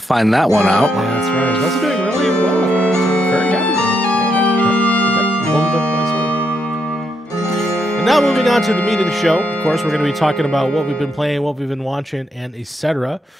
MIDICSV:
0, 0, Header, 1, 6, 480
1, 0, Start_track
1, 0, Tempo, 541028
1, 472, Time_signature, 6, 3, 24, 8
1, 3832, Tempo, 576923
1, 5272, Tempo, 625000
1, 6232, Tempo, 640342
1, 10757, End_track
2, 0, Start_track
2, 0, Title_t, "Violin"
2, 0, Program_c, 0, 40
2, 470, Note_on_c, 0, 80, 73
2, 695, Note_off_c, 0, 80, 0
2, 717, Note_on_c, 0, 79, 69
2, 788, Note_off_c, 0, 79, 0
2, 947, Note_on_c, 0, 77, 76
2, 1649, Note_off_c, 0, 77, 0
2, 1655, Note_on_c, 0, 75, 65
2, 1891, Note_on_c, 0, 74, 73
2, 1904, Note_off_c, 0, 75, 0
2, 2373, Note_off_c, 0, 74, 0
2, 2378, Note_on_c, 0, 76, 78
2, 2625, Note_on_c, 0, 78, 80
2, 2638, Note_off_c, 0, 76, 0
2, 3112, Note_on_c, 0, 81, 89
2, 3126, Note_off_c, 0, 78, 0
2, 3349, Note_on_c, 0, 82, 90
2, 3362, Note_off_c, 0, 81, 0
2, 3582, Note_on_c, 0, 80, 93
2, 3595, Note_off_c, 0, 82, 0
2, 3828, Note_off_c, 0, 80, 0
2, 3834, Note_on_c, 0, 79, 87
2, 4059, Note_off_c, 0, 79, 0
2, 4062, Note_on_c, 0, 77, 94
2, 4779, Note_on_c, 0, 75, 72
2, 4791, Note_off_c, 0, 77, 0
2, 5987, Note_off_c, 0, 75, 0
2, 6238, Note_on_c, 0, 77, 68
2, 8986, Note_off_c, 0, 77, 0
2, 10757, End_track
3, 0, Start_track
3, 0, Title_t, "Recorder"
3, 0, Program_c, 1, 74
3, 481, Note_on_c, 1, 68, 55
3, 1878, Note_off_c, 1, 68, 0
3, 1911, Note_on_c, 1, 69, 53
3, 2613, Note_off_c, 1, 69, 0
3, 2631, Note_on_c, 1, 69, 59
3, 3342, Note_on_c, 1, 67, 67
3, 3356, Note_off_c, 1, 69, 0
3, 4771, Note_off_c, 1, 67, 0
3, 4776, Note_on_c, 1, 67, 55
3, 5962, Note_off_c, 1, 67, 0
3, 6231, Note_on_c, 1, 68, 52
3, 8979, Note_off_c, 1, 68, 0
3, 10757, End_track
4, 0, Start_track
4, 0, Title_t, "Harpsichord"
4, 0, Program_c, 2, 6
4, 439, Note_on_c, 2, 56, 41
4, 455, Note_on_c, 2, 60, 42
4, 464, Note_on_c, 2, 72, 40
4, 478, Note_on_c, 2, 53, 45
4, 1857, Note_off_c, 2, 56, 0
4, 1865, Note_off_c, 2, 60, 0
4, 1870, Note_off_c, 2, 72, 0
4, 1874, Note_on_c, 2, 57, 44
4, 1877, Note_off_c, 2, 53, 0
4, 1883, Note_on_c, 2, 62, 43
4, 1893, Note_on_c, 2, 72, 44
4, 1909, Note_on_c, 2, 54, 50
4, 2582, Note_off_c, 2, 57, 0
4, 2591, Note_off_c, 2, 62, 0
4, 2592, Note_on_c, 2, 57, 44
4, 2596, Note_off_c, 2, 72, 0
4, 2602, Note_on_c, 2, 62, 45
4, 2614, Note_on_c, 2, 72, 45
4, 3306, Note_off_c, 2, 57, 0
4, 3309, Note_off_c, 2, 54, 0
4, 3311, Note_off_c, 2, 62, 0
4, 3317, Note_off_c, 2, 72, 0
4, 3320, Note_on_c, 2, 62, 47
4, 3333, Note_on_c, 2, 70, 47
4, 3343, Note_on_c, 2, 55, 52
4, 4732, Note_off_c, 2, 62, 0
4, 4738, Note_off_c, 2, 70, 0
4, 4743, Note_off_c, 2, 55, 0
4, 4756, Note_on_c, 2, 63, 42
4, 4763, Note_on_c, 2, 70, 39
4, 4775, Note_on_c, 2, 51, 46
4, 6018, Note_off_c, 2, 51, 0
4, 6191, Note_off_c, 2, 63, 0
4, 6194, Note_off_c, 2, 70, 0
4, 6234, Note_on_c, 2, 53, 45
4, 6284, Note_on_c, 2, 56, 48
4, 6337, Note_on_c, 2, 60, 45
4, 6391, Note_on_c, 2, 65, 47
4, 6442, Note_on_c, 2, 68, 43
4, 6496, Note_on_c, 2, 72, 47
4, 8983, Note_off_c, 2, 53, 0
4, 9033, Note_off_c, 2, 56, 0
4, 9085, Note_off_c, 2, 60, 0
4, 9139, Note_off_c, 2, 65, 0
4, 9191, Note_off_c, 2, 68, 0
4, 9245, Note_off_c, 2, 72, 0
4, 10757, End_track
5, 0, Start_track
5, 0, Title_t, "Viola"
5, 0, Program_c, 3, 41
5, 477, Note_on_c, 3, 60, 62
5, 1877, Note_off_c, 3, 60, 0
5, 1915, Note_on_c, 3, 60, 58
5, 2614, Note_off_c, 3, 60, 0
5, 2634, Note_on_c, 3, 60, 61
5, 3344, Note_on_c, 3, 58, 69
5, 3358, Note_off_c, 3, 60, 0
5, 4773, Note_off_c, 3, 58, 0
5, 4778, Note_on_c, 3, 58, 57
5, 6025, Note_off_c, 3, 58, 0
5, 6235, Note_on_c, 3, 56, 57
5, 8984, Note_off_c, 3, 56, 0
5, 10757, End_track
6, 0, Start_track
6, 0, Title_t, "Cello"
6, 0, Program_c, 4, 42
6, 474, Note_on_c, 4, 53, 54
6, 1911, Note_on_c, 4, 54, 61
6, 1925, Note_off_c, 4, 53, 0
6, 3335, Note_off_c, 4, 54, 0
6, 3341, Note_on_c, 4, 55, 66
6, 4747, Note_off_c, 4, 55, 0
6, 4772, Note_on_c, 4, 51, 57
6, 6023, Note_off_c, 4, 51, 0
6, 6231, Note_on_c, 4, 53, 59
6, 8980, Note_off_c, 4, 53, 0
6, 10757, End_track
0, 0, End_of_file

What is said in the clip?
find that one out. That's right. It's also doing really well, which I'm very happy about. Uh, that that that warmed up my soul. And now moving on to the meat of the show. Of course, we're going to be talking about what we've been playing, what we've been watching, and etc.